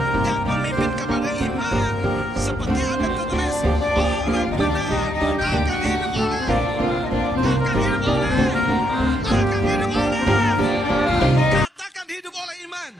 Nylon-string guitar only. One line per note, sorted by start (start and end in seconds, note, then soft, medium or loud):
0.13 0.30 C3 medium
0.13 0.31 G3 medium
0.13 0.31 A#3 medium
0.13 0.31 D#4 medium
0.13 0.31 G4 medium
0.45 0.62 C3 soft
0.45 0.62 G3 medium
0.45 0.62 A#3 medium
0.45 0.63 D#4 medium
0.45 0.63 G4 medium
0.77 0.86 D3 medium
0.77 0.86 A#3 medium
0.77 0.86 D4 medium
0.77 0.86 G4 medium
1.08 1.25 D3 medium
1.08 1.25 A#3 medium
1.08 1.26 D4 medium
1.08 1.26 G4 medium
1.40 1.57 D3 medium
1.40 1.57 A3 medium
1.40 1.57 C4 medium
1.40 1.57 F#4 medium
1.71 1.80 D3 medium
1.71 1.80 F3 medium
1.71 1.81 A#3 medium
1.71 1.81 D4 medium
1.71 1.81 G4 medium
2.03 2.20 D3 medium
2.03 2.20 F3 medium
2.03 2.21 A#3 medium
2.03 2.21 D4 medium
2.03 2.21 G4 medium
2.35 2.52 D3 soft
2.35 2.53 F3 medium
2.35 2.53 A#3 medium
2.35 2.53 D4 medium
2.35 2.53 G4 medium
2.66 2.76 D3 medium
2.66 2.76 A3 medium
2.66 2.77 C4 medium
2.66 2.77 F#4 medium
2.99 3.17 D3 medium
2.99 3.17 A3 medium
2.99 3.17 C4 medium
2.99 3.17 F#4 medium
3.32 3.49 D3 soft
3.32 3.49 A3 medium
3.32 3.49 C4 medium
3.32 3.49 F#4 medium
3.64 3.73 D3 medium
3.64 3.73 F3 medium
3.64 3.73 A#3 medium
3.64 3.73 D4 medium
3.64 3.73 G4 medium
3.96 4.12 D3 medium
3.96 4.12 F3 medium
3.96 4.13 A#3 medium
3.96 4.13 D4 medium
3.96 4.13 G4 medium
4.26 4.43 D3 medium
4.26 4.44 F3 medium
4.26 4.44 A#3 medium
4.26 4.44 D4 medium
4.26 4.44 G4 medium
4.58 4.67 D#3 medium
4.58 4.67 G3 medium
4.58 4.67 D4 medium
4.58 4.67 G4 medium
4.90 5.06 D#3 medium
4.90 5.06 G3 medium
4.90 5.07 D4 medium
4.90 5.07 G4 medium
5.20 5.37 D#3 soft
5.20 5.38 G3 medium
5.20 5.38 D4 medium
5.20 5.38 G4 medium
5.52 5.61 D3 medium
5.52 5.62 A#3 medium
5.52 5.62 D4 medium
5.52 5.62 G4 medium
5.84 6.01 D3 medium
5.84 6.01 A3 medium
5.84 6.01 D4 medium
5.84 6.01 F#4 medium
6.16 6.33 D3 soft
6.16 6.33 A3 soft
6.16 6.33 D4 medium
6.16 6.33 F#4 medium
6.48 6.57 D3 medium
6.48 6.57 A#3 medium
6.48 6.57 C4 medium
6.48 6.57 F4 medium
6.79 6.96 D3 soft
6.79 6.96 A#3 medium
6.79 6.97 C4 medium
6.79 6.97 F4 medium
7.11 7.28 D3 medium
7.11 7.28 A#3 medium
7.11 7.28 C4 medium
7.11 7.28 F4 medium
7.43 7.52 C3 medium
7.43 7.52 G3 medium
7.43 7.52 A#3 medium
7.43 7.53 D#4 medium
7.43 7.53 G4 medium
7.74 7.91 C3 medium
7.74 7.92 G3 medium
7.74 7.92 A#3 medium
7.74 7.92 D#4 medium
7.74 7.92 G4 medium
8.06 8.23 C3 medium
8.06 8.23 G3 medium
8.06 8.23 A#3 medium
8.06 8.23 D#4 medium
8.06 8.23 G4 medium
8.37 8.46 D3 medium
8.37 8.46 A3 medium
8.37 8.47 C4 medium
8.37 8.47 F#4 medium
8.68 8.85 D3 medium
8.68 8.85 A3 medium
8.68 8.85 C4 medium
8.68 8.85 F#4 medium
8.99 9.16 D3 medium
8.99 9.16 A3 medium
8.99 9.16 C4 medium
8.99 9.16 F#4 medium
9.31 9.40 D3 medium
9.31 9.40 F3 medium
9.31 9.40 A#3 medium
9.31 9.40 D4 medium
9.31 9.40 G4 medium
9.62 9.79 D3 soft
9.62 9.80 F3 medium
9.62 9.80 A#3 medium
9.62 9.80 D4 medium
9.62 9.80 G4 medium
9.95 10.12 D3 soft
9.95 10.12 F3 medium
9.95 10.12 A#3 medium
9.95 10.12 D4 medium
9.95 10.13 G4 medium
10.26 10.36 D3 medium
10.26 10.36 F3 medium
10.26 10.36 A#3 medium
10.26 10.36 D4 medium
10.26 10.36 G4 medium
10.58 10.75 D3 medium
10.58 10.75 F3 medium
10.58 10.75 A#3 medium
10.58 10.75 D4 medium
10.58 10.75 G4 medium
10.89 11.06 D3 medium
10.89 11.06 F3 medium
10.89 11.06 A#3 medium
10.89 11.06 D4 medium
10.89 11.07 G4 medium
11.20 11.30 C3 medium
11.20 11.30 D#3 medium
11.20 11.30 G3 medium
11.20 11.30 C4 medium
11.20 11.30 G4 medium
11.52 11.65 C3 medium
11.52 11.65 D#3 medium
11.52 11.65 G3 medium
11.52 11.65 C4 medium
11.52 11.65 G4 medium